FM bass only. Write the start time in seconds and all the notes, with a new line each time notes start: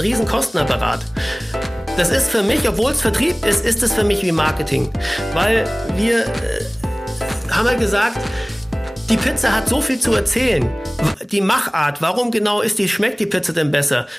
Already playing: A1
0.22 A1
0.59 A1
0.93 A1
1.40 A1
1.78 E1
2.11 E1
2.48 E1
2.82 E1
3.29 E1
3.67 E1
4.00 G1
4.38 G1
4.71 G1
5.18 G1
5.56 G1
5.89 A1
6.26 A1
6.60 A1
7.07 A1
7.45 A1
7.78 A1
8.15 A1
8.49 A1
8.96 A1
9.33 E1
9.67 E1
10.04 E1
10.38 E1
10.85 E1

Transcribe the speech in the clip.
riesen Kostenapparat. Das ist für mich, obwohl es Vertrieb ist, ist es für mich wie Marketing. Weil wir äh, haben halt gesagt, die Pizza hat so viel zu erzählen. Die Machart, warum genau ist die, schmeckt die Pizza denn besser?